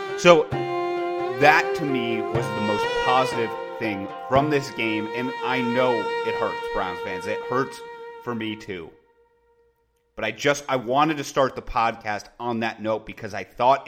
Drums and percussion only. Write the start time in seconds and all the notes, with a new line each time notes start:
0.52 frame drum
1.20 frame drum
1.42 frame drum
1.88 frame drum
2.35 frame drum
2.83 frame drum
3.08 frame drum
3.32 frame drum
4.36 frame drum